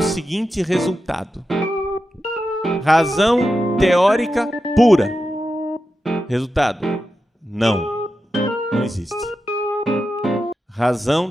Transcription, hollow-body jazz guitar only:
0, 0, Header, 1, 2, 480
1, 0, Start_track
1, 0, Tempo, 379747
1, 140, Time_signature, 4, 2, 24, 8
1, 13305, End_track
2, 0, Start_track
2, 0, Title_t, "Hollow-body jazz guitar"
2, 0, Program_c, 0, 26
2, 0, Note_on_c, 0, 67, 71
2, 128, Note_off_c, 0, 67, 0
2, 930, Note_on_c, 0, 48, 62
2, 935, Note_on_c, 0, 52, 70
2, 939, Note_on_c, 0, 58, 67
2, 945, Note_on_c, 0, 62, 73
2, 1078, Note_off_c, 0, 48, 0
2, 1080, Note_off_c, 0, 52, 0
2, 1083, Note_off_c, 0, 58, 0
2, 1085, Note_off_c, 0, 62, 0
2, 1895, Note_on_c, 0, 53, 72
2, 1905, Note_on_c, 0, 63, 79
2, 1907, Note_on_c, 0, 57, 75
2, 1916, Note_on_c, 0, 67, 75
2, 2039, Note_off_c, 0, 53, 0
2, 2044, Note_off_c, 0, 63, 0
2, 2045, Note_off_c, 0, 57, 0
2, 2050, Note_off_c, 0, 67, 0
2, 3339, Note_on_c, 0, 53, 59
2, 3344, Note_on_c, 0, 57, 56
2, 3347, Note_on_c, 0, 63, 61
2, 3347, Note_on_c, 0, 67, 71
2, 3480, Note_off_c, 0, 53, 0
2, 3482, Note_off_c, 0, 57, 0
2, 3484, Note_off_c, 0, 63, 0
2, 3484, Note_off_c, 0, 67, 0
2, 4299, Note_on_c, 0, 46, 61
2, 4304, Note_on_c, 0, 56, 66
2, 4310, Note_on_c, 0, 60, 64
2, 4317, Note_on_c, 0, 62, 60
2, 4742, Note_off_c, 0, 46, 0
2, 4744, Note_off_c, 0, 56, 0
2, 4747, Note_off_c, 0, 60, 0
2, 4751, Note_off_c, 0, 62, 0
2, 4773, Note_on_c, 0, 46, 58
2, 4783, Note_on_c, 0, 56, 58
2, 4785, Note_on_c, 0, 60, 64
2, 4791, Note_on_c, 0, 62, 71
2, 4916, Note_off_c, 0, 46, 0
2, 4922, Note_off_c, 0, 56, 0
2, 4922, Note_off_c, 0, 60, 0
2, 4925, Note_off_c, 0, 62, 0
2, 7655, Note_on_c, 0, 53, 57
2, 7663, Note_on_c, 0, 57, 55
2, 7666, Note_on_c, 0, 63, 60
2, 7673, Note_on_c, 0, 67, 56
2, 7798, Note_off_c, 0, 53, 0
2, 7802, Note_off_c, 0, 57, 0
2, 7804, Note_off_c, 0, 63, 0
2, 7807, Note_off_c, 0, 67, 0
2, 8628, Note_on_c, 0, 53, 53
2, 8628, Note_on_c, 0, 57, 60
2, 8634, Note_on_c, 0, 63, 55
2, 8637, Note_on_c, 0, 67, 58
2, 8765, Note_off_c, 0, 57, 0
2, 8766, Note_off_c, 0, 53, 0
2, 8768, Note_off_c, 0, 63, 0
2, 8770, Note_off_c, 0, 67, 0
2, 10544, Note_on_c, 0, 46, 58
2, 10545, Note_on_c, 0, 56, 64
2, 10550, Note_on_c, 0, 60, 60
2, 10554, Note_on_c, 0, 62, 65
2, 10686, Note_off_c, 0, 46, 0
2, 10686, Note_off_c, 0, 56, 0
2, 10689, Note_off_c, 0, 60, 0
2, 10690, Note_off_c, 0, 62, 0
2, 11017, Note_on_c, 0, 46, 56
2, 11025, Note_on_c, 0, 56, 60
2, 11027, Note_on_c, 0, 60, 58
2, 11033, Note_on_c, 0, 62, 61
2, 11163, Note_off_c, 0, 46, 0
2, 11167, Note_off_c, 0, 56, 0
2, 11168, Note_off_c, 0, 60, 0
2, 11170, Note_off_c, 0, 62, 0
2, 12462, Note_on_c, 0, 46, 60
2, 12465, Note_on_c, 0, 56, 58
2, 12469, Note_on_c, 0, 60, 64
2, 12476, Note_on_c, 0, 62, 67
2, 12607, Note_off_c, 0, 46, 0
2, 12608, Note_off_c, 0, 56, 0
2, 12610, Note_off_c, 0, 60, 0
2, 12614, Note_off_c, 0, 62, 0
2, 12938, Note_on_c, 0, 46, 63
2, 12941, Note_on_c, 0, 56, 66
2, 12953, Note_on_c, 0, 60, 70
2, 12954, Note_on_c, 0, 62, 68
2, 13085, Note_off_c, 0, 46, 0
2, 13087, Note_off_c, 0, 56, 0
2, 13093, Note_off_c, 0, 60, 0
2, 13094, Note_off_c, 0, 62, 0
2, 13305, End_track
0, 0, End_of_file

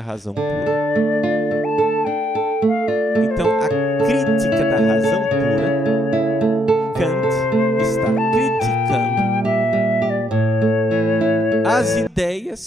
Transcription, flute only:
0, 0, Header, 1, 2, 480
1, 0, Start_track
1, 0, Key_signature, -1, "minor"
1, 0, Tempo, 875912
1, 195, Time_signature, 4, 2, 24, 8
1, 669, Tempo, 834492
1, 2109, Tempo, 802139
1, 3549, Tempo, 827586
1, 5469, Tempo, 867052
1, 5949, Tempo, 906344
1, 6882, End_track
2, 0, Start_track
2, 0, Title_t, "Flute"
2, 0, Program_c, 0, 73
2, 188, Note_on_c, 0, 74, 37
2, 912, Note_on_c, 0, 81, 40
2, 921, Note_off_c, 0, 74, 0
2, 1145, Note_on_c, 0, 79, 44
2, 1154, Note_off_c, 0, 81, 0
2, 1501, Note_off_c, 0, 79, 0
2, 1505, Note_on_c, 0, 77, 37
2, 1623, Note_on_c, 0, 74, 37
2, 1632, Note_off_c, 0, 77, 0
2, 1869, Note_on_c, 0, 72, 40
2, 1878, Note_off_c, 0, 74, 0
2, 2096, Note_on_c, 0, 73, 45
2, 2104, Note_off_c, 0, 72, 0
2, 3784, Note_off_c, 0, 73, 0
2, 4032, Note_on_c, 0, 72, 53
2, 4734, Note_on_c, 0, 81, 51
2, 4743, Note_off_c, 0, 72, 0
2, 4978, Note_on_c, 0, 79, 49
2, 4987, Note_off_c, 0, 81, 0
2, 5464, Note_off_c, 0, 79, 0
2, 5467, Note_on_c, 0, 76, 44
2, 5833, Note_on_c, 0, 74, 36
2, 5842, Note_off_c, 0, 76, 0
2, 5942, Note_off_c, 0, 74, 0
2, 5945, Note_on_c, 0, 73, 44
2, 6882, Note_off_c, 0, 73, 0
2, 6882, End_track
0, 0, End_of_file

